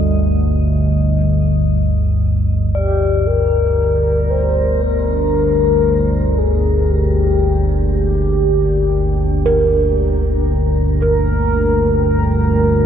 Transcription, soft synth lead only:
2.74 G4
3.27 A#4
4.30 C5
4.82 A#4
6.38 G#4
6.91 G4
7.92 G4
11.02 A#4
12.04 A#4

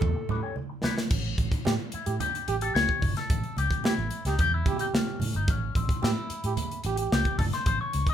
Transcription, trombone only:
1.65 G4
2.06 G4
2.48 G4
2.62 G4
3.84 G4
4.26 G4
4.67 G4
4.79 G4
6.02 G4
6.45 G4
6.86 G4
6.99 G4

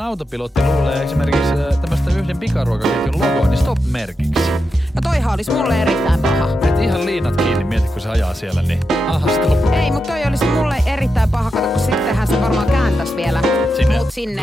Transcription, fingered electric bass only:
0.58 C#2
1.16 D#2
1.34 C#2
1.92 C#2
2.47 A#1
2.85 muted fingered electric bass stroke
3.06 C#2
3.43 A#1
3.61 C2
4.19 D2
4.36 E2
4.95 C2
5.50 muted fingered electric bass stroke
5.70 E2
6.09 D2
6.26 G1
6.64 F1
7.22 F#1
8.53 F1
8.91 muted fingered electric bass stroke
9.12 F1
9.48 F#1
9.66 G#1
10.24 B1
10.42 A#1
11.00 B1
11.17 G#1
11.55 muted fingered electric bass stroke
11.75 F#1
12.13 A#1
12.30 C2
12.68 C#2
13.26 C2
13.64 muted fingered electric bass stroke
13.81 C#2

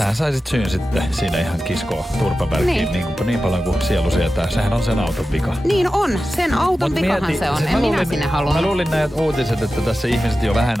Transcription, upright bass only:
0.51 C2
1.30 G1
2.10 C2
2.90 G1
3.70 C2
4.50 G1
5.30 C2
6.09 D2
6.49 D#2
6.90 F2
7.71 C2
8.50 F2
9.29 C2
10.10 C2

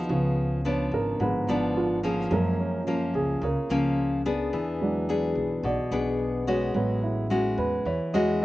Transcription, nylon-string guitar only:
Already playing: F3 B3
0.09 C#3
0.65 F3 B3 D4
1.20 G#2
1.48 F3 B3 D4
2.03 F3 A#3 C#4
2.32 F#2
2.87 F3 A#3 C#4
3.43 C#3
3.70 F3 A#3 C#4
4.26 B3 D4 G#4
4.53 E3
5.09 B3 D4 G#4
5.64 B2
5.92 B3 D4 G#4
6.47 G#3 C#4 F#4
6.75 A2
7.30 G#3 C#4 F#4
7.86 E3
8.14 G#3 C#4 F#4

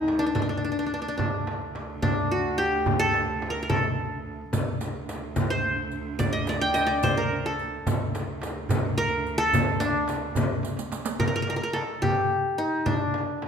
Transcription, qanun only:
Already playing: C4 D#4
0.19 D4
0.26 D4
0.35 D4
0.42 D4
0.49 D4
0.57 D4
0.65 D4
0.72 D4
0.79 D4
0.86 D4
0.94 D4
1.02 D4
1.08 D4
1.17 D4
2.02 D4
2.31 F#4
2.58 G4
2.99 A4
3.50 A#4
3.63 A#4
3.69 A4
5.50 C5
6.19 D5
6.33 D#5
6.49 D5
6.61 G5
6.74 D#5
6.87 D5
7.03 C5
7.17 A#4
7.46 A4
8.98 A#4
9.38 A4
9.80 D4
11.20 A#4
11.28 A#4
11.36 A#4
11.42 A#4
11.50 A#4
11.56 A#4
11.63 A#4
11.73 A4
12.02 G4
12.58 D#4
12.86 D4

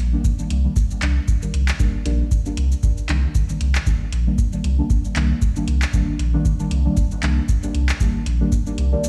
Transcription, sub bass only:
0.00 A#1
0.50 C2
1.02 C2
1.54 C2
2.06 A#1
2.57 C2
3.09 C2
3.61 C2
4.12 A#1
4.64 C2
5.16 C2
5.68 C2
6.19 A#1
6.71 C2
7.23 C2
7.75 C2
8.26 A#1
8.78 C2

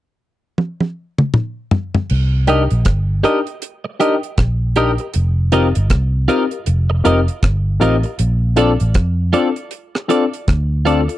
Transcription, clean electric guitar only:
2.48 G4 A#4 D#5
3.24 G4 A#4 D#5
3.85 muted clean electric guitar stroke
4.00 G4 A#4 D#5
4.76 G4 A#4 D#5
5.00 muted clean electric guitar stroke
5.53 F4 A#4 D#5
6.28 F4 A#4 D#5
6.90 muted clean electric guitar stroke
7.05 F4 A#4 D#5
7.81 F4 A#4 D#5
8.04 muted clean electric guitar stroke
8.57 F4 A4 D5
9.33 F4 A4 D5
9.95 muted clean electric guitar stroke
10.09 F4 A4 D5
10.85 F4 A4 D5
11.08 muted clean electric guitar stroke

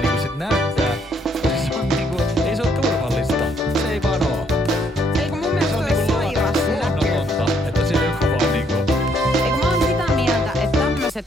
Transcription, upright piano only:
0.03 D4 G4 B4 D5
0.49 D4 G4 B4 D5
0.76 D4 G4 B4 D5
1.43 C3 E4 G4 C5 E5
1.69 E4 G4 C5 E5
1.90 E4 G4 C5 E5
2.18 E4 G4 C5 D5
2.38 E4 G4 C5 E5
2.65 E4 G4 C5 E5
2.85 E4 G4 C5 E5
3.10 E4 G4 C5 E5
3.30 D3 D4 F#4 A4 D5
3.58 D4 F#4 A4 D5
3.76 D4 F#4 A4 D5
4.03 D4 F#4 A4 D5
4.23 D4 F#4 A4 E5
4.49 D4 F#4 A4 D5
4.69 D4 F#4 A4 C5
4.97 G2 D4 G4 B4 D5
5.43 D4 G4 B4 D5
5.61 D4 G4 B4 E5
5.89 D4 G4 B4 D5
6.08 D4 G4 B4 E5
6.35 D4 G4 B4 E5
6.56 D4 G4 B4 D5
6.81 G2 D4 G4 B4 E5
7.02 D4 G4 B4 E5
7.28 D4 G4 B4 E5
7.47 D4 G4 B4 E5
7.73 D4 G4 B4 D5
7.93 D4 G4 B4 D5
8.20 D4 G4 B4 D5
8.41 D4 G4 B4 D5
8.69 D4 G4 B4 D5
8.88 C3 E4 G4 C5 E5
9.13 E4 G4 C5 D5
9.33 E4 G4 C5 E5
9.61 E4 G4 C5 E5
9.80 E4 G4 C5 E5
10.09 E4 G4 C5 E5
10.27 E4 G4 C5 E5
10.54 E4 G4 C5 E5
10.74 D3 D4 F#4 A4 D5
11.01 D4 F#4 A4 D5

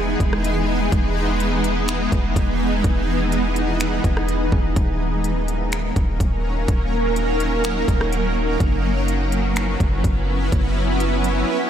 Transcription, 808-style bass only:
Already playing: E1
0.20 E1
0.92 E1
2.12 E1
2.36 E1
2.84 E1
4.04 E1
4.52 E1
4.76 D#1
5.96 D#1
6.20 D#1
6.68 D#1
7.88 D#1
8.60 F#1
9.80 F#1
10.04 F#1
10.52 F#1

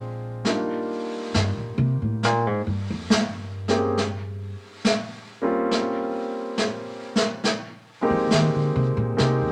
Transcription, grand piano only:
Already playing: G#3 C4 D4 F4
0.45 G3 A#3 D4 D#4 F4
3.68 A#3 C4 C#4 G4 G#4
5.42 G3 A#3 C4 C#4 F4
8.01 G#3 A#3 C4 D#4 G4
9.17 G#3 A#3 C4 D#4 G4

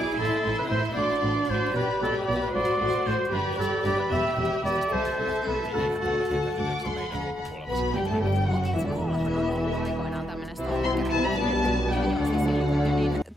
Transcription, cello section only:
0.18 A2
0.45 A2
0.70 A2
0.96 A2
1.23 A2
1.49 A2
1.75 B2
2.02 B2
2.27 B2
2.54 A2
2.80 A2
3.06 A2
3.33 G2
3.58 G2
3.84 G2
4.10 E2
4.37 E2
4.64 E2
4.92 C2
5.20 C2
5.47 C2
5.75 D2
6.03 D2
6.30 D2
6.58 D2
6.86 D2
7.13 D2
7.68 B2
7.94 G2
8.08 A2
8.21 G2
8.47 F#2
8.74 E2
8.87 D2
9.01 E2
10.57 C3
11.37 B2
12.18 D3

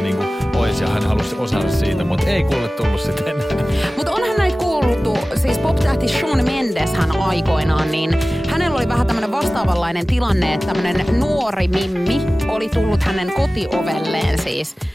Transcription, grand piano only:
Already playing: G3 A3 D4 F#4
0.53 G3 A3 D4 F#5
1.52 G3 A3 D4 F4
1.60 F#4
3.50 G3 A3 D4 G4
4.82 G3 A3 D4 A4
5.48 G3 B3 C#4 E4
5.55 D4
9.43 G3 A3 D4 F#4
10.41 F#3 A3 D4 F#4
10.48 G3
11.07 G3 A3 D4 F#4
12.06 G3 A3 D4 F#4
13.72 G3 A3 D4 F#4

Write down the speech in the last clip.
niinku olisi ja hän halusi osansa siitä, mutta ei kuule tullut sitten enää. Mutta onhan näitä kuultu, siis pop-tähti Shawn Mendes hän aikoinaan, niin hänellä oli vähän tämmöinen vastaavanlainen tilanne, että tämmöinen nuori mimmi oli tullut hänen kotiovelleen siis